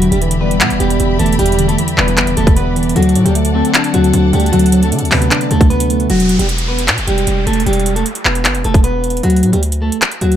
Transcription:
Already playing: 808-style bass E1, synth keys E2, clean electric guitar F#3, string section G4 D5 E5 B5
0.02 synth keys D3, closed hi-hat
0.11 808-style bass E1, clean electric guitar G3 G4, closed hi-hat
0.22 synth keys E3, closed hi-hat
0.31 closed hi-hat
0.41 synth keys G3, clean electric guitar B3 B4
0.51 closed hi-hat
0.61 808-style bass B2, synth keys B3, clap, closed hi-hat
0.70 808-style bass E1, closed hi-hat
0.80 808-style bass E1, synth keys E2, clean electric guitar G3 G4, closed hi-hat
0.90 closed hi-hat
1.00 808-style bass E1, closed hi-hat
1.19 808-style bass E1, synth keys E3, clean electric guitar A3 A4, closed hi-hat
1.26 closed hi-hat
1.32 closed hi-hat
1.39 808-style bass E1, synth keys E2, clean electric guitar G3 G4, closed hi-hat
1.46 closed hi-hat
1.52 closed hi-hat
1.59 synth keys D3, closed hi-hat
1.68 clean electric guitar A3 A4, closed hi-hat
1.78 synth keys E3, closed hi-hat
1.88 closed hi-hat
1.98 808-style bass E1, synth keys G3, clean electric guitar B3 B4, clap
2.08 closed hi-hat
2.17 808-style bass G1, synth keys B3, clap, closed hi-hat
2.27 808-style bass E1, closed hi-hat
2.37 808-style bass E1, synth keys E2, clean electric guitar A3 A4, closed hi-hat
2.47 kick, closed hi-hat
2.56 clean electric guitar B3 B4, closed hi-hat
2.76 synth keys E3, closed hi-hat
2.83 closed hi-hat
2.89 closed hi-hat
2.96 808-style bass D2, synth keys D3, clean electric guitar F#3 F#4, string section A4 F#5 A5, closed hi-hat
3.02 closed hi-hat
3.09 closed hi-hat
3.15 808-style bass A2, synth keys F#3, closed hi-hat
3.25 808-style bass D2, clean electric guitar G3 G4, closed hi-hat
3.35 synth keys A3, closed hi-hat
3.45 closed hi-hat
3.54 clean electric guitar A3 A4, synth keys C4
3.65 closed hi-hat
3.74 synth keys D4, clap, closed hi-hat
3.84 closed hi-hat
3.94 808-style bass D2, synth keys D3, clean electric guitar F#3 F#4, closed hi-hat
4.04 closed hi-hat
4.13 808-style bass D2, closed hi-hat
4.33 808-style bass D2, clean electric guitar G3 G4, synth keys A3, closed hi-hat
4.40 closed hi-hat
4.46 closed hi-hat
4.52 808-style bass D2, synth keys D3, clean electric guitar F#3 F#4, closed hi-hat
4.59 closed hi-hat
4.66 closed hi-hat
4.72 synth keys F#3, closed hi-hat
4.82 clean electric guitar A3 A4, closed hi-hat
4.92 808-style bass D3, synth keys A3, closed hi-hat
4.99 808-style bass D2, closed hi-hat
5.05 closed hi-hat
5.11 808-style bass D2, synth keys C3, clean electric guitar B3 B4, clap, open hi-hat
5.22 closed hi-hat
5.31 synth keys D4, clap, closed hi-hat
5.41 closed hi-hat
5.51 808-style bass D2, synth keys D3, clean electric guitar A3 A4, closed hi-hat
5.61 kick, closed hi-hat
5.70 clean electric guitar B3 B4, closed hi-hat
5.80 closed hi-hat
5.90 synth keys A3, closed hi-hat
6.00 closed hi-hat
6.10 808-style bass E1, clean electric guitar F#3 F#4, closed hi-hat, downlifter
6.20 closed hi-hat
6.29 closed hi-hat
6.39 808-style bass E1, clean electric guitar G3 G4, closed hi-hat
6.49 closed hi-hat
6.58 closed hi-hat
6.68 clean electric guitar B3 B4
6.79 closed hi-hat
6.88 808-style bass B2, clap, closed hi-hat
6.98 808-style bass E1, closed hi-hat
7.07 808-style bass E1, clean electric guitar G3 G4, closed hi-hat
7.18 closed hi-hat
7.27 808-style bass E1, closed hi-hat
7.47 808-style bass E1, clean electric guitar A3 A4, closed hi-hat
7.53 closed hi-hat
7.60 closed hi-hat
7.66 808-style bass E1, clean electric guitar G3 G4, closed hi-hat
7.73 closed hi-hat
7.80 closed hi-hat
7.86 closed hi-hat
7.96 clean electric guitar A3 A4, closed hi-hat
8.06 closed hi-hat
8.15 closed hi-hat
8.25 808-style bass E1, clean electric guitar B3 B4, clap
8.35 closed hi-hat
8.45 808-style bass G1, clap, closed hi-hat
8.55 808-style bass E1, closed hi-hat
8.64 808-style bass E1, clean electric guitar A3 A4, closed hi-hat
8.74 kick, closed hi-hat
8.84 clean electric guitar B3 B4, closed hi-hat
9.04 closed hi-hat
9.10 closed hi-hat
9.17 closed hi-hat
9.23 808-style bass D2, clean electric guitar F#3 F#4, closed hi-hat
9.30 closed hi-hat
9.36 closed hi-hat
9.43 808-style bass A2, closed hi-hat
9.53 808-style bass D2, clean electric guitar G3 G4, closed hi-hat
9.63 closed hi-hat
9.72 closed hi-hat
9.82 clean electric guitar A3 A4
9.92 closed hi-hat
10.02 clap, closed hi-hat
10.12 closed hi-hat
10.21 808-style bass D2, clean electric guitar F#3 F#4, closed hi-hat
10.32 closed hi-hat

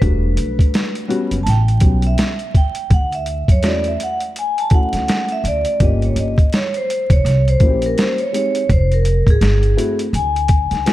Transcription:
Already playing: vibraphone B4
0.01 upright bass E1, grand piano G3 A3 D4 F#4, kick, closed hi-hat
0.37 upright bass B1, closed hi-hat
0.59 kick, closed hi-hat
0.74 snare, closed hi-hat
0.95 closed hi-hat
1.08 grand piano G3 B3 C#4 F#4, closed hi-hat
1.31 upright bass F#1, closed hi-hat
1.43 upright bass A1, vibraphone A5, closed hi-hat
1.47 vibraphone G5, snare
1.68 closed hi-hat
1.80 upright bass B1, grand piano G3 B3 C#4 F#4, kick, closed hi-hat
2.02 closed hi-hat
2.07 vibraphone E5
2.18 snare, closed hi-hat
2.39 closed hi-hat
2.55 vibraphone G5, kick, closed hi-hat
2.75 closed hi-hat
2.90 upright bass D2, vibraphone F#5, kick, closed hi-hat
3.12 vibraphone E5, closed hi-hat
3.26 closed hi-hat
3.48 upright bass F#2, vibraphone C#5, kick, closed hi-hat
3.63 upright bass E2, grand piano A3 C#4 E4 F#4, vibraphone D5, snare, closed hi-hat
3.84 vibraphone E5, closed hi-hat
4.00 vibraphone F#5, closed hi-hat
4.21 closed hi-hat
4.36 vibraphone G#5, closed hi-hat
4.58 vibraphone A5, closed hi-hat
4.70 grand piano A3 C#4 E4 F#4, kick, closed hi-hat
4.74 vibraphone F#5
4.93 upright bass D2, snare, closed hi-hat
5.08 snare, closed hi-hat
5.28 vibraphone E5, closed hi-hat
5.44 upright bass D2, vibraphone D5, closed hi-hat
5.65 closed hi-hat
5.80 upright bass G1, grand piano A#3 C#4 F4 G4, kick, closed hi-hat
5.84 vibraphone D#5
6.02 vibraphone C#5, closed hi-hat
6.16 upright bass G1, vibraphone D#5, closed hi-hat
6.38 kick, closed hi-hat
6.53 vibraphone C#5, snare, closed hi-hat
6.74 vibraphone C5, closed hi-hat
6.90 closed hi-hat
7.10 upright bass F1, vibraphone C#5, kick, closed hi-hat
7.25 upright bass C2, snare, closed hi-hat
7.48 vibraphone C5, closed hi-hat
7.60 upright bass A#1, grand piano A#3 C#4 E4 F#4, kick, closed hi-hat
7.68 grand piano G4
7.82 closed hi-hat
7.86 vibraphone A#4
7.98 vibraphone C5, snare, closed hi-hat
8.18 vibraphone C#5, closed hi-hat
8.33 grand piano G#3 C4 D#4 G4, vibraphone C#5, closed hi-hat
8.55 closed hi-hat
8.69 upright bass F1, vibraphone C5, kick, closed hi-hat
8.92 vibraphone A#4, closed hi-hat
9.05 closed hi-hat
9.27 upright bass G#1, vibraphone G#4, kick, closed hi-hat
9.41 upright bass G1, snare, closed hi-hat
9.63 closed hi-hat
9.77 grand piano A3 C4 E4 F#4, closed hi-hat
9.99 closed hi-hat
10.13 upright bass D2, vibraphone G#5, closed hi-hat
10.36 closed hi-hat
10.48 kick, closed hi-hat
10.71 upright bass D2, snare, closed hi-hat
10.86 grand piano A3 C4 E4 F#4, snare, closed hi-hat

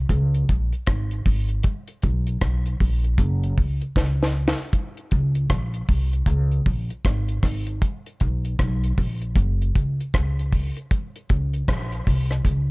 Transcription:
0.09 upright bass C#2, kick, closed hi-hat
0.35 closed hi-hat
0.49 upright bass A#1, kick, closed hi-hat
0.73 closed hi-hat
0.87 upright bass G#1, kick, cross-stick, closed hi-hat
1.11 closed hi-hat
1.26 upright bass G#1, kick, open hi-hat
1.49 closed hi-hat
1.63 kick, closed hi-hat
1.88 closed hi-hat
2.02 upright bass B1, kick, closed hi-hat
2.27 closed hi-hat
2.41 upright bass B1, kick, cross-stick, closed hi-hat
2.66 closed hi-hat
2.80 upright bass A#1, kick, open hi-hat
3.04 closed hi-hat
3.18 upright bass F#1, kick, closed hi-hat
3.44 closed hi-hat
3.58 upright bass C#2, kick, open hi-hat
3.81 closed hi-hat
3.96 upright bass C#2, kick, snare
4.23 snare
4.48 snare
4.73 kick, closed hi-hat
4.97 closed hi-hat
5.11 upright bass C#2, kick, closed hi-hat
5.35 closed hi-hat
5.50 upright bass A#1, kick, cross-stick, closed hi-hat
5.74 closed hi-hat
5.89 upright bass C2, kick, open hi-hat
6.13 closed hi-hat
6.26 upright bass C#2, kick, closed hi-hat
6.51 closed hi-hat
6.66 upright bass A#1, kick, open hi-hat
6.90 closed hi-hat
7.05 upright bass G#1, kick, cross-stick, closed hi-hat
7.29 closed hi-hat
7.43 upright bass G#1, kick, cross-stick, open hi-hat
7.67 closed hi-hat
7.82 kick, closed hi-hat
8.06 closed hi-hat
8.20 upright bass B1, kick, closed hi-hat
8.45 closed hi-hat
8.59 upright bass B1, kick, cross-stick, closed hi-hat
8.84 closed hi-hat
8.98 upright bass A#1, kick, open hi-hat
9.22 closed hi-hat
9.36 upright bass F#1, kick, closed hi-hat
9.62 closed hi-hat
9.75 upright bass C#2, kick, closed hi-hat
10.01 closed hi-hat
10.14 upright bass C#2, kick, cross-stick, closed hi-hat
10.39 closed hi-hat
10.53 kick, open hi-hat
10.77 closed hi-hat
10.91 kick, closed hi-hat
11.16 closed hi-hat
11.29 upright bass C#2, kick, closed hi-hat
11.54 closed hi-hat
11.68 upright bass A#1, kick, cross-stick, closed hi-hat
11.92 closed hi-hat
12.07 upright bass C2, kick, open hi-hat
12.30 cross-stick, closed hi-hat
12.45 upright bass C#2, kick, closed hi-hat

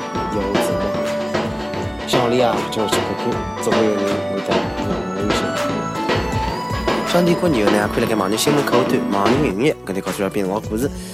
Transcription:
0.00 steel-string acoustic guitar G3 B3 D4 G4, clean electric guitar A4, muted upright bass stroke, snare
0.15 upright bass B1, steel-string acoustic guitar G3 B3 D4 G4, clean electric guitar A4, kick, snare
0.39 steel-string acoustic guitar G3 B3 D4 G4, clean electric guitar B4, muted upright bass stroke, snare
0.54 upright bass C#2, steel-string acoustic guitar G2 D3 G3 B3 D4 G4, clean electric guitar D5, kick, snare, hi-hat pedal
0.79 steel-string acoustic guitar G3 B3 D4 G4, clean electric guitar D5, muted upright bass stroke, snare
0.94 upright bass D2, steel-string acoustic guitar D3 F#3 A3 D4 F#4, kick, snare
1.19 steel-string acoustic guitar A3 D4 F#4, muted upright bass stroke, snare
1.33 upright bass E2, steel-string acoustic guitar D3 F#3 A3 D4 F#4, kick, snare, hi-hat pedal
1.57 steel-string acoustic guitar A3 D4 F#4, muted upright bass stroke, snare
1.72 upright bass F#2, steel-string acoustic guitar F#3 A3 D4 F#4, kick, snare
1.97 steel-string acoustic guitar A3 D4 F#4, muted upright bass stroke, snare
2.13 upright bass B2, steel-string acoustic guitar D3 F#3 A3 D4 F#4, clean electric guitar E5, kick, snare, hi-hat pedal
2.38 steel-string acoustic guitar A3 D4 F#4, clean electric guitar D5, muted upright bass stroke, snare
2.52 upright bass A2, steel-string acoustic guitar D3 F#3 A3 D4 F#4, clean electric guitar B4, kick, snare
2.77 steel-string acoustic guitar A3 D4 F#4, clean electric guitar A4, muted upright bass stroke, snare
2.92 upright bass G2, steel-string acoustic guitar D3 F#3 A3 D4 F#4, clean electric guitar B4, kick, snare, hi-hat pedal
3.17 steel-string acoustic guitar A3 D4 F#4, clean electric guitar A4, muted upright bass stroke, snare
3.32 upright bass F#2, steel-string acoustic guitar F#3 A3 D4 F#4, clean electric guitar A4, kick, snare
3.56 steel-string acoustic guitar A3 D4 F#4, clean electric guitar B4, muted upright bass stroke, snare
3.71 upright bass A2, steel-string acoustic guitar D3 F#3 A3 D4 F#4, clean electric guitar D5, kick, snare, hi-hat pedal
3.95 steel-string acoustic guitar D4 F#4, clean electric guitar D5, muted upright bass stroke, snare
4.00 steel-string acoustic guitar A3
4.11 upright bass G2, steel-string acoustic guitar G2 D3 G3 B3 D4 G4, kick, snare
4.36 steel-string acoustic guitar G3 B3 D4 G4, muted upright bass stroke, snare
4.51 upright bass E2, steel-string acoustic guitar G2 D3 G3 B3 D4 G4, kick, snare, hi-hat pedal
4.75 steel-string acoustic guitar G3 B3 D4 G4, muted upright bass stroke, snare
4.90 upright bass D2, steel-string acoustic guitar G3 B3 D4 G4, kick, snare
5.15 steel-string acoustic guitar G3 B3 D4 G4, muted upright bass stroke, snare
5.29 upright bass G1, steel-string acoustic guitar G2 D3 G3 B3 D4 G4, clean electric guitar E5, kick, snare, hi-hat pedal
5.54 steel-string acoustic guitar G3 B3 D4 G4, clean electric guitar D5, muted upright bass stroke, snare
5.69 upright bass A1, steel-string acoustic guitar A2 E3 G3 A3 C#4 A4, clean electric guitar B4, kick, snare
5.95 steel-string acoustic guitar G3 A3 C#4 A4, clean electric guitar A4, muted upright bass stroke, snare
6.08 upright bass B1, steel-string acoustic guitar A2 E3 G3 A3 C#4 A4, clean electric guitar B4, kick, snare, hi-hat pedal
6.34 steel-string acoustic guitar G3 A3 C#4 A4, clean electric guitar A4, muted upright bass stroke, snare
6.41 snare
6.48 upright bass A1, steel-string acoustic guitar G3 A3 C#4 A4, clean electric guitar B4, kick, snare
6.73 steel-string acoustic guitar G3 A3 C#4 A4, clean electric guitar C#5, muted upright bass stroke, snare
6.88 upright bass C#2, steel-string acoustic guitar A2 E3 G3 A3 C#4 A4, clean electric guitar C#5, kick, snare, hi-hat pedal
7.04 clean electric guitar E5
7.13 steel-string acoustic guitar G3 A3 C#4 A4, clean electric guitar D5, muted upright bass stroke, snare
7.27 upright bass D2, steel-string acoustic guitar D3 F#3 A3 F#4 A4, kick, snare
7.53 steel-string acoustic guitar A3 F#4 A4, muted upright bass stroke, snare
7.67 upright bass A1, steel-string acoustic guitar D3 F#3 A3 F#4 A4, kick, snare, hi-hat pedal
7.92 steel-string acoustic guitar A3 F#4 A4, muted upright bass stroke, snare
8.00 snare
8.06 upright bass B1, steel-string acoustic guitar F#3 A3 F#4 A4, kick, snare
8.32 steel-string acoustic guitar A3 F#4 A4, muted upright bass stroke, snare
8.45 upright bass C#2, steel-string acoustic guitar D3 F#3 A3 F#4 A4, clean electric guitar E4, kick, snare, hi-hat pedal
8.71 steel-string acoustic guitar A3 F#4 A4, clean electric guitar D4, muted upright bass stroke, snare
8.86 upright bass D2, steel-string acoustic guitar D3 F#3 A3 D4 F#4, clean electric guitar B3, kick, snare
9.11 clean electric guitar A3, steel-string acoustic guitar A3 D4 F#4, muted upright bass stroke, snare
9.25 upright bass E2, steel-string acoustic guitar D3 F#3 A3 D4 F#4, clean electric guitar B3, kick, snare, hi-hat pedal

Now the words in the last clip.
《游子梦》。想屋里啊，就回去看看，总归有人会得让侬安心。想点歌以后呢，可以来给网易新闻客户端、网易云音乐跟你告诉下编号故事，